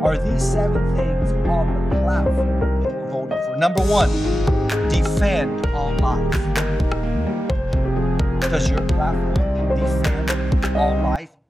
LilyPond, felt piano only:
\new Staff \with { instrumentName = "Felt piano" } { \clef bass \time 4/4 \key f \minor \tempo 4 = 129 f,8 c8 f4 c'8 aes8 f8 c8 | c8 ees8 g2~ g8 r8 | aes,8 ees8 aes4 ees'8 c'8 aes8 ees8 | ees8 g8 bes4 ees''8 ees'8 bes8 g8 |
f,8 c8 f4 c'8 aes8 f8 c8 | c8 ees8 g4 c''8 c'8 g8 ees8 | }